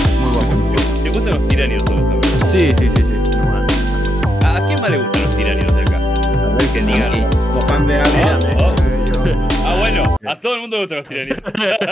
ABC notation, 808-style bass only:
X:1
M:4/4
L:1/8
Q:"Swing 16ths" 1/4=165
K:Am
V:1 name="808-style bass" clef=bass
A,,,4 A,,,3 A,,,- | A,,,2 A,,,3 E,,3 | G,,,4 G,,,3 G,,- | G,,2 z2 B,,,4 |
A,,,4 A,,,3 A,,,- | A,,,2 A,,,3 E,,3 | E,,,4 E,,,3 E,, |]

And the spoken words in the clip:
Muy guapo, muy guapo. ¿Te gustan los tiránidos a vos también, no? Sí, sí, sí, sí. Me molan. Están guays. ¿A a quién más le gustan los tiránidos de acá? A ver, Que como, digan- como fan de. Oh, oh. Eh, yo- Ah, bueno, a todo el mundo le gustan los tiránidos.